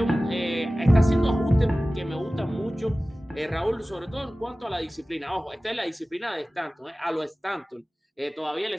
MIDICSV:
0, 0, Header, 1, 6, 480
1, 0, Start_track
1, 0, Key_signature, -1, "minor"
1, 0, Tempo, 800000
1, 527, Time_signature, 4, 2, 24, 8
1, 5246, End_track
2, 0, Start_track
2, 0, Title_t, "Flugelhorn"
2, 0, Program_c, 0, 56
2, 539, Note_on_c, 0, 65, 108
2, 890, Note_off_c, 0, 65, 0
2, 921, Note_on_c, 0, 69, 76
2, 1024, Note_on_c, 0, 67, 81
2, 1033, Note_off_c, 0, 69, 0
2, 1142, Note_off_c, 0, 67, 0
2, 1166, Note_on_c, 0, 69, 70
2, 1247, Note_off_c, 0, 69, 0
2, 1266, Note_on_c, 0, 72, 74
2, 1614, Note_off_c, 0, 72, 0
2, 1982, Note_on_c, 0, 69, 77
2, 2191, Note_off_c, 0, 69, 0
2, 2460, Note_on_c, 0, 65, 119
2, 2810, Note_off_c, 0, 65, 0
2, 2841, Note_on_c, 0, 69, 80
2, 2950, Note_on_c, 0, 67, 81
2, 2959, Note_off_c, 0, 69, 0
2, 3065, Note_off_c, 0, 67, 0
2, 3087, Note_on_c, 0, 69, 69
2, 3168, Note_off_c, 0, 69, 0
2, 3188, Note_on_c, 0, 65, 77
2, 3535, Note_off_c, 0, 65, 0
2, 5246, End_track
3, 0, Start_track
3, 0, Title_t, "Tine electric piano"
3, 0, Program_c, 1, 4
3, 0, Control_c, 1, 64, 127
3, 0, Note_on_c, 1, 60, 61
3, 0, Note_on_c, 1, 63, 71
3, 0, Note_on_c, 1, 67, 58
3, 0, Note_on_c, 1, 75, 72
3, 497, Note_off_c, 1, 63, 0
3, 504, Note_off_c, 1, 60, 0
3, 512, Note_off_c, 1, 67, 0
3, 513, Note_on_c, 1, 50, 65
3, 520, Note_off_c, 1, 75, 0
3, 528, Note_on_c, 1, 60, 60
3, 534, Control_c, 1, 64, 0
3, 545, Note_on_c, 1, 65, 59
3, 560, Note_on_c, 1, 76, 71
3, 628, Control_c, 1, 64, 127
3, 2176, Note_off_c, 1, 50, 0
3, 2184, Note_off_c, 1, 60, 0
3, 2192, Note_off_c, 1, 65, 0
3, 2199, Note_off_c, 1, 76, 0
3, 2204, Note_on_c, 1, 50, 51
3, 2212, Note_on_c, 1, 60, 48
3, 2221, Note_on_c, 1, 65, 45
3, 2229, Note_on_c, 1, 72, 58
3, 2432, Note_off_c, 1, 50, 0
3, 2439, Note_on_c, 1, 50, 67
3, 2447, Note_off_c, 1, 60, 0
3, 2454, Note_off_c, 1, 65, 0
3, 2454, Control_c, 1, 64, 0
3, 2454, Note_on_c, 1, 60, 62
3, 2458, Note_off_c, 1, 72, 0
3, 2467, Note_on_c, 1, 65, 56
3, 2484, Note_on_c, 1, 74, 78
3, 2546, Control_c, 1, 64, 127
3, 3859, Note_off_c, 1, 50, 0
3, 3866, Note_off_c, 1, 60, 0
3, 3873, Note_off_c, 1, 65, 0
3, 3878, Note_on_c, 1, 50, 64
3, 3881, Note_off_c, 1, 74, 0
3, 3887, Note_on_c, 1, 60, 58
3, 3894, Note_on_c, 1, 65, 53
3, 3901, Note_on_c, 1, 67, 72
3, 4362, Note_off_c, 1, 50, 0
3, 4367, Note_off_c, 1, 60, 0
3, 4370, Note_off_c, 1, 65, 0
3, 4374, Note_off_c, 1, 67, 0
3, 4374, Control_c, 1, 64, 0
3, 5246, End_track
4, 0, Start_track
4, 0, Title_t, "Ambient pad"
4, 0, Program_c, 2, 92
4, 0, Note_on_c, 2, 55, 69
4, 0, Note_on_c, 2, 58, 72
4, 0, Note_on_c, 2, 60, 71
4, 0, Note_on_c, 2, 63, 78
4, 0, Note_on_c, 2, 67, 83
4, 503, Note_off_c, 2, 63, 0
4, 504, Note_off_c, 2, 58, 0
4, 504, Note_off_c, 2, 67, 0
4, 505, Note_off_c, 2, 55, 0
4, 505, Note_off_c, 2, 60, 0
4, 524, Note_on_c, 2, 50, 78
4, 525, Note_on_c, 2, 53, 62
4, 525, Note_on_c, 2, 76, 81
4, 527, Note_on_c, 2, 57, 69
4, 527, Note_on_c, 2, 60, 71
4, 2427, Note_off_c, 2, 76, 0
4, 2428, Note_off_c, 2, 57, 0
4, 2428, Note_off_c, 2, 60, 0
4, 2442, Note_on_c, 2, 60, 66
4, 2444, Note_on_c, 2, 65, 92
4, 2447, Note_on_c, 2, 57, 72
4, 4341, Note_off_c, 2, 50, 0
4, 4342, Note_off_c, 2, 53, 0
4, 4345, Note_off_c, 2, 60, 0
4, 4346, Note_off_c, 2, 65, 0
4, 4348, Note_off_c, 2, 57, 0
4, 5246, End_track
5, 0, Start_track
5, 0, Title_t, "Grand piano"
5, 0, Program_c, 3, 0
5, 529, Note_on_c, 3, 38, 109
5, 984, Note_off_c, 3, 38, 0
5, 1391, Note_on_c, 3, 36, 78
5, 1483, Note_off_c, 3, 36, 0
5, 1488, Note_on_c, 3, 38, 96
5, 1712, Note_off_c, 3, 38, 0
5, 2448, Note_on_c, 3, 38, 110
5, 2904, Note_off_c, 3, 38, 0
5, 3309, Note_on_c, 3, 34, 89
5, 3401, Note_off_c, 3, 34, 0
5, 5246, End_track
6, 0, Start_track
6, 0, Title_t, "Drums"
6, 47, Note_on_c, 9, 42, 66
6, 56, Note_on_c, 9, 37, 98
6, 107, Note_off_c, 9, 42, 0
6, 116, Note_off_c, 9, 37, 0
6, 188, Note_on_c, 9, 42, 46
6, 248, Note_off_c, 9, 42, 0
6, 287, Note_on_c, 9, 42, 68
6, 347, Note_off_c, 9, 42, 0
6, 422, Note_on_c, 9, 42, 55
6, 482, Note_off_c, 9, 42, 0
6, 527, Note_on_c, 9, 36, 113
6, 537, Note_on_c, 9, 42, 97
6, 587, Note_off_c, 9, 36, 0
6, 597, Note_off_c, 9, 42, 0
6, 682, Note_on_c, 9, 42, 47
6, 742, Note_off_c, 9, 42, 0
6, 774, Note_on_c, 9, 42, 53
6, 834, Note_off_c, 9, 42, 0
6, 905, Note_on_c, 9, 36, 96
6, 911, Note_on_c, 9, 42, 45
6, 965, Note_off_c, 9, 36, 0
6, 971, Note_off_c, 9, 42, 0
6, 1016, Note_on_c, 9, 37, 111
6, 1018, Note_on_c, 9, 42, 86
6, 1076, Note_off_c, 9, 37, 0
6, 1078, Note_off_c, 9, 42, 0
6, 1149, Note_on_c, 9, 42, 47
6, 1209, Note_off_c, 9, 42, 0
6, 1248, Note_on_c, 9, 42, 60
6, 1308, Note_off_c, 9, 42, 0
6, 1390, Note_on_c, 9, 42, 39
6, 1450, Note_off_c, 9, 42, 0
6, 1496, Note_on_c, 9, 42, 90
6, 1556, Note_off_c, 9, 42, 0
6, 1641, Note_on_c, 9, 42, 41
6, 1701, Note_off_c, 9, 42, 0
6, 1728, Note_on_c, 9, 36, 95
6, 1729, Note_on_c, 9, 42, 80
6, 1788, Note_off_c, 9, 36, 0
6, 1789, Note_off_c, 9, 42, 0
6, 1860, Note_on_c, 9, 42, 55
6, 1920, Note_off_c, 9, 42, 0
6, 1973, Note_on_c, 9, 42, 72
6, 1982, Note_on_c, 9, 37, 105
6, 2033, Note_off_c, 9, 42, 0
6, 2042, Note_off_c, 9, 37, 0
6, 2105, Note_on_c, 9, 36, 83
6, 2108, Note_on_c, 9, 42, 54
6, 2165, Note_off_c, 9, 36, 0
6, 2168, Note_off_c, 9, 42, 0
6, 2203, Note_on_c, 9, 42, 68
6, 2263, Note_off_c, 9, 42, 0
6, 2338, Note_on_c, 9, 42, 51
6, 2398, Note_off_c, 9, 42, 0
6, 2444, Note_on_c, 9, 36, 122
6, 2449, Note_on_c, 9, 42, 90
6, 2504, Note_off_c, 9, 36, 0
6, 2509, Note_off_c, 9, 42, 0
6, 2597, Note_on_c, 9, 42, 53
6, 2657, Note_off_c, 9, 42, 0
6, 2688, Note_on_c, 9, 42, 53
6, 2748, Note_off_c, 9, 42, 0
6, 2822, Note_on_c, 9, 36, 91
6, 2825, Note_on_c, 9, 42, 49
6, 2882, Note_off_c, 9, 36, 0
6, 2885, Note_off_c, 9, 42, 0
6, 2930, Note_on_c, 9, 37, 121
6, 2933, Note_on_c, 9, 42, 83
6, 2990, Note_off_c, 9, 37, 0
6, 2993, Note_off_c, 9, 42, 0
6, 3062, Note_on_c, 9, 42, 45
6, 3122, Note_off_c, 9, 42, 0
6, 3161, Note_on_c, 9, 36, 85
6, 3163, Note_on_c, 9, 42, 57
6, 3221, Note_off_c, 9, 36, 0
6, 3223, Note_off_c, 9, 42, 0
6, 3306, Note_on_c, 9, 42, 41
6, 3366, Note_off_c, 9, 42, 0
6, 5246, End_track
0, 0, End_of_file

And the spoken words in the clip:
un, eh, está haciendo ajustes que me gustan mucho, Raúl, sobre todo en cuanto a la disciplina. Ojo, esta es la disciplina de Stanton, a lo Stanton. todavía le